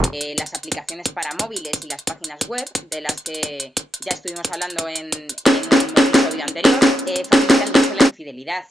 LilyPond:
\new DrumStaff \with { instrumentName = "Drums" } \drummode { \time 4/4 \tempo 4 = 177 <hh bd>8 hh8 <hh bd>16 hh16 hh16 hh16 <hh bd>8 hh8 <hh bd>8 hh16 hh16 | <hh bd>8 hh16 hh16 <hh bd>16 hh16 hh16 hh16 <hh bd>8 hh8 <hh bd>8 hh16 hh16 | <hh bd>8 hh8 <hh bd>16 hh16 hh16 hh16 <hh bd>8 hh8 <hh bd>8 hh16 hh16 | <hh bd>8 hh16 hh16 <hh bd>16 hh16 hh16 hh16 <hh bd>8 hh8 <hh bd>8 hh16 hh16 |
<hh bd sn>8 hh16 sn16 <hh bd>16 hh16 <hh sn>16 hh16 <hh bd sn>8 hh8 <hh bd>8 <hh sn>16 hh16 | <hh bd sn>8 hh16 hh16 <hh bd>16 hh16 <hh sn>16 hh16 <hh bd sn>8 hh16 sn16 <hh bd>8 <hh sn>8 | }